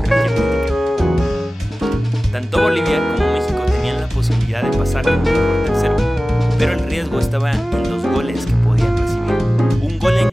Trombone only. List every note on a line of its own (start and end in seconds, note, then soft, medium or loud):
0.09 0.30 E3 medium
0.28 0.68 C#3 loud
0.68 1.00 C#3 medium
0.99 1.16 A#2 medium
1.16 1.46 C#3 medium
2.54 2.75 E3 medium
2.75 3.18 E3 medium
3.18 3.50 B2 medium
3.50 3.69 B2 medium
3.69 4.00 B2 medium
5.05 5.14 E3 medium
5.24 5.68 E3 medium
5.67 5.99 B2 medium
5.98 6.18 E3 medium
6.16 6.60 D3 medium